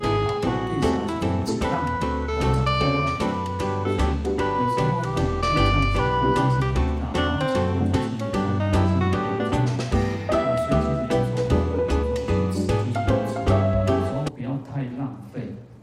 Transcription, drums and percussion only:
0.03 hi-hat pedal, ride
0.29 ride
0.42 ride
0.82 hi-hat pedal, ride
1.08 ride
1.22 ride
1.62 hi-hat pedal, ride
1.87 ride
2.01 ride
2.41 hi-hat pedal, ride
2.67 ride
2.81 ride
3.06 snare
3.20 hi-hat pedal, ride
3.46 ride
3.60 ride
3.99 hi-hat pedal, ride
4.25 ride
4.39 ride
4.78 hi-hat pedal, ride
5.03 ride
5.17 ride
5.43 snare, ride
5.57 hi-hat pedal, ride
5.82 ride
5.96 ride
6.36 hi-hat pedal, ride
6.61 ride
6.76 ride
7.15 hi-hat pedal, ride
7.40 ride
7.55 ride
7.94 hi-hat pedal, ride
8.19 ride
8.34 ride
8.73 hi-hat pedal, ride
9.13 ride
9.53 hi-hat pedal
9.66 snare
9.79 snare
9.92 kick, crash
10.32 hi-hat pedal, ride
10.57 ride
10.72 ride
11.11 hi-hat pedal, ride
11.37 snare, ride
11.50 ride
11.90 hi-hat pedal, ride
12.16 ride
12.69 hi-hat pedal, ride
12.95 ride
13.08 ride
13.48 hi-hat pedal, ride
13.73 kick
13.87 ride

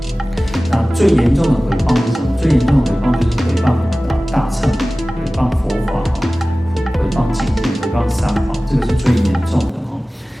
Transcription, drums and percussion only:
0.02 closed hi-hat
0.04 closed hi-hat
0.07 closed hi-hat
0.09 closed hi-hat
0.20 low woodblock
0.37 kick, closed hi-hat
0.48 open hi-hat
0.55 snare
0.65 open hi-hat
0.73 closed hi-hat, low woodblock
1.09 closed hi-hat
1.18 low woodblock
1.26 kick
1.44 closed hi-hat
1.72 low woodblock
1.79 kick, closed hi-hat
1.89 open hi-hat
1.97 snare
2.07 open hi-hat
2.15 closed hi-hat, low woodblock
2.43 open hi-hat
2.50 kick, closed hi-hat
2.60 open hi-hat
2.68 kick, low woodblock
2.86 closed hi-hat
3.14 low woodblock
3.21 kick, closed hi-hat
3.32 open hi-hat
3.39 snare
3.49 open hi-hat
3.57 closed hi-hat
3.67 low woodblock
3.93 closed hi-hat
4.10 kick, low woodblock
4.28 closed hi-hat
4.63 kick, closed hi-hat, low woodblock
4.73 open hi-hat
4.81 snare
4.91 open hi-hat
4.99 closed hi-hat
5.09 low woodblock
5.27 open hi-hat
5.34 kick, closed hi-hat
5.52 kick
5.70 closed hi-hat
5.88 low woodblock
6.05 kick, closed hi-hat
6.15 open hi-hat
6.23 snare
6.33 open hi-hat
6.41 closed hi-hat, low woodblock
6.77 closed hi-hat
6.86 low woodblock
6.94 kick
7.12 closed hi-hat
7.40 low woodblock
7.47 kick, closed hi-hat
7.57 open hi-hat
7.65 snare
7.75 open hi-hat
7.83 closed hi-hat, low woodblock
8.11 open hi-hat
8.18 kick, closed hi-hat
8.29 open hi-hat
8.36 kick, low woodblock
8.54 closed hi-hat
8.82 low woodblock
8.89 kick, closed hi-hat
8.99 open hi-hat
9.07 snare
9.17 open hi-hat
9.25 closed hi-hat
9.35 low woodblock
9.61 closed hi-hat

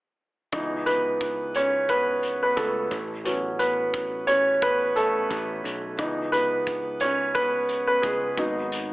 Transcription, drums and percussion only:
0.52 kick, closed hi-hat
0.86 closed hi-hat
1.21 kick, closed hi-hat
1.55 closed hi-hat
1.89 kick, closed hi-hat
2.23 closed hi-hat
2.57 kick, closed hi-hat
2.91 kick, closed hi-hat
3.25 closed hi-hat
3.59 closed hi-hat
3.94 kick, closed hi-hat
4.28 closed hi-hat
4.62 kick, closed hi-hat
4.96 closed hi-hat
5.31 kick, closed hi-hat
5.65 closed hi-hat
5.99 kick, closed hi-hat
6.33 closed hi-hat
6.67 kick, closed hi-hat
7.00 closed hi-hat
7.35 kick, closed hi-hat
7.69 closed hi-hat
8.03 kick, closed hi-hat
8.37 kick, closed hi-hat
8.72 closed hi-hat

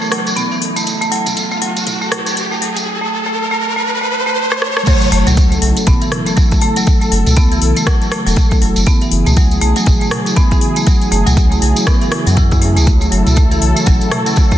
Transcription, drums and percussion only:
0.02 tambourine
0.12 cross-stick, open hi-hat
0.27 closed hi-hat, tambourine
0.37 closed hi-hat, mid tom, tambourine
0.52 tambourine
0.62 open hi-hat
0.76 closed hi-hat, tambourine
0.86 closed hi-hat, tambourine
1.02 closed hi-hat, tambourine
1.12 open hi-hat
1.26 closed hi-hat, mid tom, tambourine
1.37 closed hi-hat, tambourine
1.51 tambourine
1.62 open hi-hat
1.77 closed hi-hat, tambourine
1.87 closed hi-hat, mid tom, tambourine
2.02 tambourine
2.12 cross-stick, mid tom, open hi-hat
2.26 closed hi-hat, tambourine
2.37 closed hi-hat, tambourine
2.52 tambourine
2.62 open hi-hat
2.77 closed hi-hat, tambourine
4.52 cross-stick
4.62 cross-stick
4.77 cross-stick
4.86 kick, closed hi-hat, crash, tambourine
5.01 closed hi-hat, tambourine
5.12 open hi-hat
5.27 closed hi-hat, mid tom, tambourine
5.37 kick, closed hi-hat, tambourine
5.52 closed hi-hat, tambourine
5.62 open hi-hat
5.77 closed hi-hat, tambourine
5.87 kick, closed hi-hat, mid tom, tambourine
6.02 closed hi-hat, tambourine
6.12 cross-stick, mid tom, open hi-hat
6.26 closed hi-hat, tambourine
6.37 kick, closed hi-hat, tambourine
6.51 kick, closed hi-hat, tambourine
6.62 open hi-hat
6.76 closed hi-hat, tambourine
6.87 kick, closed hi-hat, tambourine
7.01 closed hi-hat, tambourine
7.12 open hi-hat
7.26 closed hi-hat, mid tom, tambourine
7.36 kick, closed hi-hat, tambourine
7.52 closed hi-hat, tambourine
7.62 open hi-hat
7.76 closed hi-hat, tambourine
7.87 kick, cross-stick, closed hi-hat, tambourine
8.02 closed hi-hat, tambourine
8.12 cross-stick, open hi-hat
8.27 open hi-hat, tambourine
8.36 kick, closed hi-hat, mid tom, tambourine
8.51 kick, closed hi-hat, tambourine
8.62 open hi-hat
8.76 closed hi-hat, tambourine
8.86 kick, closed hi-hat, tambourine
9.01 closed hi-hat, tambourine
9.11 open hi-hat
9.26 closed hi-hat, mid tom, tambourine
9.37 kick, closed hi-hat, tambourine
9.51 closed hi-hat, tambourine
9.61 open hi-hat
9.76 closed hi-hat, tambourine
9.86 kick, closed hi-hat, mid tom, tambourine
10.01 closed hi-hat, tambourine
10.11 cross-stick, mid tom, open hi-hat
10.26 closed hi-hat, tambourine
10.36 kick, closed hi-hat, tambourine
10.51 kick, closed hi-hat, tambourine
10.61 open hi-hat
10.76 closed hi-hat, tambourine
10.87 kick, closed hi-hat, tambourine
11.02 closed hi-hat, tambourine
11.12 open hi-hat
11.26 closed hi-hat, mid tom, tambourine
11.37 kick, closed hi-hat, tambourine
11.52 closed hi-hat, tambourine
11.62 open hi-hat
11.76 closed hi-hat, tambourine
11.87 kick, cross-stick, closed hi-hat, tambourine
12.01 closed hi-hat, tambourine
12.12 cross-stick, open hi-hat
12.27 open hi-hat, tambourine
12.37 kick, closed hi-hat, mid tom, tambourine
12.51 kick, closed hi-hat, tambourine
12.62 open hi-hat
12.77 closed hi-hat, tambourine
12.87 kick, closed hi-hat, tambourine
13.01 closed hi-hat, tambourine
13.12 open hi-hat
13.27 closed hi-hat, mid tom, tambourine
13.36 kick, closed hi-hat, tambourine
13.51 closed hi-hat, tambourine
13.62 open hi-hat
13.76 closed hi-hat, tambourine
13.86 kick, closed hi-hat, mid tom, tambourine
14.01 closed hi-hat, tambourine
14.12 cross-stick, mid tom, open hi-hat
14.26 closed hi-hat, tambourine
14.36 kick, closed hi-hat, tambourine
14.51 kick, closed hi-hat, tambourine

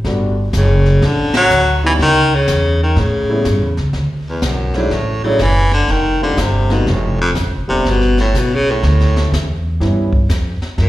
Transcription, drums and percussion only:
0.05 brush sweep, kick, snare
0.53 kick, snare, hi-hat pedal
0.85 snare
1.02 brush sweep, kick, snare
1.34 snare, ride
1.50 hi-hat pedal
1.99 brush sweep, kick, snare
2.47 kick, snare, hi-hat pedal
2.96 brush sweep, kick, snare
3.45 kick, snare, hi-hat pedal
3.77 snare
3.93 brush sweep, kick, snare
4.42 kick, snare, hi-hat pedal
4.74 snare
4.91 brush sweep, kick, snare
5.39 kick, snare, hi-hat pedal
5.71 snare
5.88 brush sweep, kick, snare
6.37 kick, snare, hi-hat pedal
6.70 snare
6.87 brush sweep, kick, snare
7.35 kick, snare, hi-hat pedal
7.85 brush sweep, kick, snare
8.01 snare
8.18 snare
8.34 kick, snare, hi-hat pedal
8.83 brush sweep, kick, snare
9.00 snare
9.16 snare
9.32 kick, snare, hi-hat pedal
9.80 brush sweep, kick, snare
10.13 kick
10.29 kick, snare, hi-hat pedal
10.62 snare
10.78 brush sweep, kick, snare

